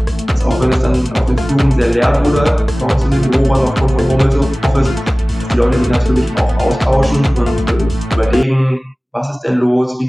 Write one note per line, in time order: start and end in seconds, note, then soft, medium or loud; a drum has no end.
0.00 8.43 A2 medium
0.00 8.43 A3 medium
0.07 0.18 A1 loud
0.07 cross-stick medium
0.07 open hi-hat loud
0.19 closed hi-hat medium
0.29 0.36 A3 medium
0.29 kick loud
0.29 clap loud
0.29 closed hi-hat medium
0.40 0.50 A1 medium
0.40 0.47 B3 loud
0.40 closed hi-hat medium
0.50 0.61 A1 loud
0.50 0.67 A3 medium
0.50 0.67 E4 medium
0.50 0.61 F4 loud
0.50 0.67 A4 loud
0.50 open hi-hat loud
0.62 0.72 A1 medium
0.62 0.66 A3 loud
0.62 closed hi-hat medium
0.72 0.79 A3 medium
0.72 kick loud
0.72 cross-stick medium
0.72 clap loud
0.72 closed hi-hat medium
0.84 0.93 A1 medium
0.84 0.88 A3 loud
0.84 closed hi-hat medium
0.94 1.05 A1 loud
0.94 open hi-hat loud
1.06 closed hi-hat medium
1.16 1.23 A3 medium
1.16 kick loud
1.16 clap loud
1.16 closed hi-hat medium
1.27 1.37 A1 medium
1.27 1.34 B3 loud
1.27 closed hi-hat medium
1.37 1.49 A1 loud
1.37 1.48 A3 medium
1.37 1.48 E4 medium
1.37 1.48 F4 loud
1.37 1.48 A4 medium
1.37 cross-stick medium
1.37 open hi-hat loud
1.49 1.53 A3 loud
1.49 closed hi-hat medium
1.59 1.66 A3 medium
1.59 kick loud
1.59 clap loud
1.59 closed hi-hat medium
1.71 1.80 A1 medium
1.71 1.74 A3 loud
1.71 closed hi-hat medium
1.81 1.92 A1 loud
1.81 open hi-hat loud
1.93 closed hi-hat medium
2.03 2.10 A3 medium
2.03 kick loud
2.03 cross-stick medium
2.03 clap loud
2.03 closed hi-hat medium
2.14 2.24 A1 medium
2.14 2.21 B3 loud
2.14 closed hi-hat medium
2.25 2.35 A1 medium
2.25 2.35 F4 loud
2.25 open hi-hat loud
2.36 2.46 A1 medium
2.36 2.40 A3 loud
2.36 closed hi-hat medium
2.46 2.53 A3 medium
2.46 kick loud
2.46 clap loud
2.46 closed hi-hat medium
2.58 2.67 A1 medium
2.58 2.62 A3 loud
2.58 2.67 A3 medium
2.58 2.67 E4 medium
2.58 2.67 A4 medium
2.58 closed hi-hat medium
2.68 2.79 A1 loud
2.68 2.78 A3 medium
2.68 2.78 E4 medium
2.68 2.78 A4 medium
2.68 cross-stick medium
2.68 open hi-hat loud
2.80 closed hi-hat medium
2.90 2.97 A3 medium
2.90 kick loud
2.90 clap loud
2.90 closed hi-hat medium
3.01 3.11 A1 medium
3.01 3.08 B3 loud
3.01 closed hi-hat medium
3.11 3.23 A1 loud
3.11 3.22 F4 loud
3.11 open hi-hat loud
3.23 3.27 A3 loud
3.23 closed hi-hat medium
3.33 3.40 A3 medium
3.33 kick loud
3.33 cross-stick medium
3.33 clap loud
3.33 closed hi-hat medium
3.45 3.54 A1 medium
3.45 3.49 A3 loud
3.45 closed hi-hat medium
3.55 3.66 A1 loud
3.55 open hi-hat loud
3.67 closed hi-hat medium
3.77 3.84 A3 medium
3.77 kick loud
3.77 clap loud
3.77 closed hi-hat medium
3.88 3.98 A1 medium
3.88 3.95 B3 loud
3.88 closed hi-hat medium
3.98 4.09 A1 loud
3.98 4.15 A3 medium
3.98 4.15 E4 medium
3.98 4.09 F4 loud
3.98 4.15 A4 loud
3.98 cross-stick medium
3.98 open hi-hat loud
4.10 4.20 A1 medium
4.10 4.14 A3 loud
4.10 closed hi-hat medium
4.20 4.27 A3 medium
4.20 kick loud
4.20 clap loud
4.20 closed hi-hat medium
4.32 4.41 A1 medium
4.32 4.35 A3 loud
4.32 closed hi-hat medium
4.42 4.53 A1 loud
4.42 4.52 A3 medium
4.42 4.52 E4 medium
4.42 4.52 A4 medium
4.42 open hi-hat loud
4.53 closed hi-hat medium
4.64 4.73 A3 loud
4.64 4.71 A3 medium
4.64 4.73 E4 medium
4.64 4.73 A4 loud
4.64 kick loud
4.64 cross-stick medium
4.64 clap loud
4.64 closed hi-hat medium
4.75 4.85 A1 medium
4.75 4.85 A3 medium
4.75 4.81 B3 loud
4.75 4.85 E4 medium
4.75 4.85 A4 medium
4.75 closed hi-hat medium
4.85 4.97 A1 loud
4.85 4.96 F4 loud
4.85 open hi-hat loud
4.97 5.01 A3 loud
4.97 closed hi-hat medium
5.07 5.14 A3 medium
5.07 kick loud
5.07 cross-stick loud
5.07 clap loud
5.07 closed hi-hat medium
5.18 5.28 A1 medium
5.18 5.22 A3 loud
5.18 closed hi-hat medium
5.29 5.40 A1 loud
5.29 open hi-hat loud
5.40 closed hi-hat medium
5.51 5.58 A3 medium
5.51 kick loud
5.51 clap loud
5.51 closed hi-hat medium
5.62 5.72 A1 medium
5.62 5.68 B3 loud
5.62 closed hi-hat medium
5.72 5.83 A1 loud
5.72 5.83 F4 loud
5.72 cross-stick medium
5.72 open hi-hat loud
5.84 5.94 A1 medium
5.84 5.88 A3 loud
5.84 closed hi-hat medium
5.94 6.01 A3 medium
5.94 kick loud
5.94 clap loud
5.94 closed hi-hat medium
6.05 6.15 A1 medium
6.05 6.14 A3 medium
6.05 6.09 A3 loud
6.05 6.14 E4 medium
6.05 6.14 A4 medium
6.05 closed hi-hat medium
6.16 6.27 A1 loud
6.16 6.26 A3 medium
6.16 6.26 E4 medium
6.16 6.26 A4 medium
6.16 open hi-hat loud
6.27 closed hi-hat medium
6.37 6.45 A3 medium
6.37 kick loud
6.37 cross-stick medium
6.37 clap loud
6.37 closed hi-hat medium
6.49 6.59 A1 medium
6.49 6.55 B3 loud
6.49 closed hi-hat medium
6.59 6.71 A1 loud
6.59 6.70 F4 loud
6.59 open hi-hat loud
6.71 6.75 A3 loud
6.71 closed hi-hat medium
6.81 6.88 A3 medium
6.81 kick loud
6.81 clap loud
6.81 closed hi-hat medium
6.92 7.02 A1 medium
6.92 6.96 A3 loud
6.92 closed hi-hat medium
7.03 7.14 A1 loud
7.03 cross-stick loud
7.03 open hi-hat loud
7.14 closed hi-hat medium
7.24 7.32 A3 medium
7.24 kick loud
7.24 clap loud
7.24 closed hi-hat medium
7.36 7.46 A1 medium
7.36 7.42 B3 loud
7.36 closed hi-hat medium
7.46 7.57 A1 loud
7.46 7.62 A3 medium
7.46 7.62 E4 medium
7.46 7.57 F4 loud
7.46 7.62 A4 loud
7.46 open hi-hat loud
7.58 7.68 A1 medium
7.58 7.62 A3 loud
7.58 closed hi-hat medium
7.68 7.75 A3 medium
7.68 kick loud
7.68 cross-stick loud
7.68 clap loud
7.68 closed hi-hat medium
7.79 7.89 A1 medium
7.79 7.83 A3 loud
7.79 closed hi-hat medium
7.90 8.01 A1 loud
7.90 open hi-hat loud
8.01 closed hi-hat medium
8.11 8.18 A3 medium
8.11 kick loud
8.11 clap loud
8.11 closed hi-hat medium
8.23 8.33 A1 medium
8.23 8.29 B3 loud
8.23 closed hi-hat medium
8.33 8.43 A1 loud
8.33 8.43 A3 medium
8.33 8.43 E4 medium
8.33 8.43 F4 loud
8.33 8.43 A4 medium
8.33 cross-stick loud
8.33 open hi-hat loud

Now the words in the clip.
dass auch wenn es dann auf den Fluren sehr leer wurde, bei uns in den Büroräumen aufgrund von Homeoffice, dass die Leute sich natürlich auch austauschen und äh, überlegen, was ist denn los, wie